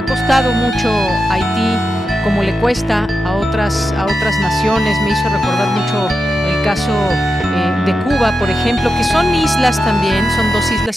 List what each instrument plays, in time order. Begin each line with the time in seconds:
Already playing: clean electric guitar E3 A3 E4
0.07 fingered electric bass A1, clean electric guitar A2, violin F#5, glockenspiel A6
0.41 clean electric guitar E3
0.73 fingered electric bass A1, clean electric guitar E3, violin G#5
1.06 fingered electric bass A1, clean electric guitar A3, violin A5, glockenspiel A6
1.40 fingered electric bass F#2, clean electric guitar E4, violin F#5, glockenspiel E6
1.75 clean electric guitar A3
2.08 fingered electric bass A1, clean electric guitar A2, violin E5, glockenspiel A6
2.42 clean electric guitar E3
2.75 fingered electric bass A1, clean electric guitar E3
3.09 fingered electric bass A1, clean electric guitar A3, glockenspiel A6
3.42 fingered electric bass C#2, clean electric guitar E4, glockenspiel E6
3.76 clean electric guitar A3
4.09 fingered electric bass D2, clean electric guitar D3, violin B5, glockenspiel A6
4.42 clean electric guitar A3, violin A5
4.75 fingered electric bass D2, clean electric guitar D3, violin B5
5.09 fingered electric bass D2, clean electric guitar A3, violin A5, glockenspiel A6
5.42 fingered electric bass B2, clean electric guitar F#4, violin G#5, glockenspiel E6
5.76 clean electric guitar A3, violin F#5
6.10 fingered electric bass D2, clean electric guitar D3, violin D5, glockenspiel A6
6.44 clean electric guitar A3
6.77 fingered electric bass D2, clean electric guitar D3, violin F#5
7.10 fingered electric bass D2, clean electric guitar A3, glockenspiel A6
7.43 fingered electric bass F#2, clean electric guitar F#4, glockenspiel E6
7.77 clean electric guitar A3
8.10 fingered electric bass E1, clean electric guitar E2, violin G#5, glockenspiel G#6
8.43 clean electric guitar B2, violin F#5
8.77 fingered electric bass E1, clean electric guitar E3, violin G#5
9.09 fingered electric bass E1, clean electric guitar G#3, glockenspiel G#6
9.43 fingered electric bass D2, clean electric guitar E4, violin G#5, glockenspiel E6
9.76 clean electric guitar G#3, violin A5
10.10 fingered electric bass E1, clean electric guitar E2, violin B5, glockenspiel G#6
10.43 clean electric guitar B2
10.77 fingered electric bass E1, clean electric guitar E3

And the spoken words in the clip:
costado mucho Haití, como le cuesta a otras, a otras naciones. Me hizo recordar mucho el caso eh, de Cuba, por ejemplo, que son islas también, son dos islas